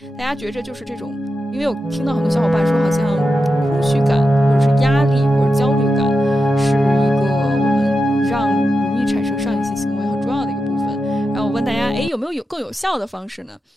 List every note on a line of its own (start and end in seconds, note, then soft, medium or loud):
0.00 12.08 G#3 medium
0.00 12.08 C#4 medium
0.00 12.08 C#5 medium
0.00 12.08 G#5 medium
1.83 3.19 E3 loud
3.18 3.66 D3 loud
3.64 5.48 C#3 loud
5.48 8.21 C#3 loud
9.16 10.09 C#3 medium
10.08 10.55 D3 medium
10.57 11.03 D3 medium
11.01 12.08 C#3 loud